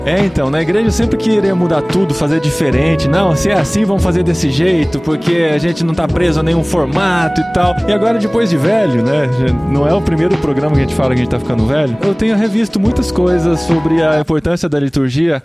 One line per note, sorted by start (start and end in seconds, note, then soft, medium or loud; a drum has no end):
0.00 1.01 C#2 loud
0.00 0.97 C#3 medium
0.00 3.94 C#3 medium
0.00 2.68 F#3 medium
0.00 1.01 G#3 medium
0.00 0.98 B3 medium
0.00 2.68 B3 medium
0.00 0.99 D#4 medium
0.00 1.01 D#4 medium
0.00 1.00 F#4 medium
0.00 0.19 B4 medium
0.00 1.02 C#5 medium
0.00 1.04 D5 soft
0.00 1.04 F#5 medium
0.17 snare loud
0.17 clap medium
0.17 closed hi-hat medium
0.17 shaker medium
0.45 shaker medium
0.59 1.04 G#4 medium
0.59 tambourine medium
0.59 shaker soft
0.87 kick medium
0.87 shaker medium
1.00 1.40 B1 loud
1.00 2.67 B2 medium
1.00 2.70 A3 medium
1.00 2.68 B3 medium
1.00 2.69 C#4 medium
1.00 2.70 E4 medium
1.00 2.31 A4 medium
1.00 kick medium
1.00 closed hi-hat medium
1.00 shaker medium
1.06 2.70 E4 medium
1.06 2.71 A4 medium
1.30 shaker soft
1.44 tambourine medium
1.44 shaker soft
1.73 shaker soft
1.90 snare loud
1.90 clap medium
1.90 closed hi-hat medium
1.90 shaker medium
2.15 shaker soft
2.29 2.73 B4 loud
2.29 tambourine medium
2.29 shaker soft
2.56 shaker soft
2.71 3.94 D#2 loud
2.71 3.98 D#3 medium
2.71 3.97 F3 medium
2.71 3.97 G#3 medium
2.71 3.98 A#3 medium
2.71 3.97 A#3 medium
2.71 3.99 C#4 medium
2.71 3.97 D#4 medium
2.71 4.00 F4 medium
2.71 4.00 G#4 medium
2.71 4.41 C#5 loud
2.71 kick loud
2.71 closed hi-hat medium
2.71 shaker medium
2.99 shaker soft
3.13 tambourine soft
3.13 shaker soft
3.56 snare loud
3.56 clap medium
3.56 closed hi-hat medium
3.56 shaker medium
3.84 shaker soft
3.97 4.79 E2 loud
3.97 6.07 D3 medium
3.97 6.05 E3 medium
3.97 9.43 F#3 medium
3.97 6.07 A3 medium
3.97 9.43 B3 medium
3.97 6.05 B3 medium
3.97 6.07 D4 medium
3.97 6.07 E4 medium
3.97 kick loud
3.97 tambourine medium
3.97 shaker soft
4.03 6.08 F#4 medium
4.03 6.09 A4 medium
4.28 shaker medium
4.41 closed hi-hat medium
4.41 shaker medium
4.68 shaker soft
4.82 5.09 B3 medium
4.82 5.09 G#4 medium
4.82 kick medium
4.82 tambourine medium
4.82 shaker soft
5.10 5.24 A3 medium
5.10 5.24 F#4 medium
5.10 shaker soft
5.25 5.51 G#3 medium
5.25 5.51 E4 medium
5.25 snare loud
5.25 clap medium
5.25 closed hi-hat medium
5.25 shaker medium
5.51 6.06 F#3 medium
5.51 6.06 D4 medium
5.51 shaker soft
5.68 tambourine medium
5.68 shaker soft
5.94 shaker soft
6.07 7.78 C#2 loud
6.07 7.74 C#3 medium
6.07 10.70 C#3 medium
6.07 7.75 G#3 medium
6.07 7.77 G#3 medium
6.07 7.77 D#4 medium
6.07 kick loud
6.07 closed hi-hat medium
6.07 shaker medium
6.11 7.76 D#4 medium
6.11 7.77 F#4 medium
6.15 7.78 B4 medium
6.36 shaker soft
6.51 tambourine soft
6.51 shaker soft
6.93 7.82 F#5 loud
6.93 snare loud
6.93 clap medium
6.93 closed hi-hat medium
6.93 shaker medium
7.21 shaker medium
7.35 tambourine medium
7.35 shaker soft
7.63 kick medium
7.63 shaker medium
7.75 9.42 B2 medium
7.75 9.45 A3 medium
7.75 9.44 A3 medium
7.75 9.45 E4 medium
7.75 kick medium
7.75 closed hi-hat medium
7.75 shaker medium
7.80 9.45 C#4 medium
7.80 9.45 E4 medium
7.80 8.22 E5 loud
7.84 9.47 B4 medium
8.05 shaker soft
8.20 8.61 C#5 medium
8.20 tambourine medium
8.20 shaker soft
8.48 shaker soft
8.65 9.51 B4 loud
8.65 snare loud
8.65 clap medium
8.65 closed hi-hat medium
8.65 shaker medium
8.90 shaker soft
9.06 tambourine medium
9.06 shaker soft
9.32 shaker soft
9.47 10.70 D#2 loud
9.47 10.74 D#3 medium
9.47 10.73 F3 medium
9.47 10.73 G#3 medium
9.47 10.74 A#3 medium
9.47 10.73 A#3 medium
9.47 10.75 C#4 medium
9.47 10.73 D#4 medium
9.47 10.75 F4 medium
9.47 12.02 G#4 medium
9.47 kick loud
9.47 closed hi-hat medium
9.47 shaker medium
9.51 10.76 G#4 medium
9.75 shaker soft
9.89 tambourine soft
9.89 shaker soft
10.17 shaker medium
10.31 snare loud
10.31 clap medium
10.31 closed hi-hat medium
10.31 shaker medium
10.59 shaker medium
10.72 11.55 E2 loud
10.72 12.84 D3 medium
10.72 12.80 E3 medium
10.72 14.23 F#3 medium
10.72 12.83 A3 medium
10.72 12.81 B3 medium
10.72 14.23 B3 medium
10.72 12.83 E4 medium
10.72 kick loud
10.72 tambourine medium
10.72 shaker soft
10.76 12.84 A3 medium
10.76 12.82 D4 medium
10.76 12.83 F#4 medium
11.03 shaker medium
11.17 closed hi-hat medium
11.17 shaker medium
11.44 shaker soft
11.58 kick medium
11.58 tambourine medium
11.58 shaker medium
11.86 shaker soft
12.03 snare loud
12.03 clap medium
12.03 closed hi-hat medium
12.03 shaker medium
12.28 shaker soft
12.44 tambourine medium
12.44 shaker soft
12.70 shaker soft
12.84 14.23 C#2 loud
12.84 14.23 C#3 medium
12.84 14.23 G#3 medium
12.84 14.23 C#4 medium
12.84 14.23 D#4 medium
12.84 kick loud
12.84 closed hi-hat medium
12.84 shaker medium
12.89 14.23 F#4 medium
12.89 13.30 B4 medium
13.12 shaker soft
13.26 tambourine soft
13.26 shaker soft
13.30 13.55 D#5 medium
13.30 13.55 F#5 medium
13.56 13.70 G#5 medium
13.69 13.97 G#5 medium
13.69 13.96 B5 medium
13.69 snare loud
13.69 clap medium
13.69 closed hi-hat medium
13.69 shaker medium
13.97 14.12 G#5 medium
13.97 shaker medium
14.12 14.23 D#5 medium
14.12 14.23 F#5 medium
14.12 tambourine medium
14.12 shaker soft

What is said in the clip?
É, então, na igreja eu sempre queria mudar tudo, fazer diferente. Não, se é assim, vamos fazer desse jeito, porque a gente não tá preso a nenhum formato e tal. E agora, depois de velho, né? Não é o primeiro programa que a gente fala que a gente tá ficando velho. Eu tenho revisto muitas coisas sobre a importância da liturgia.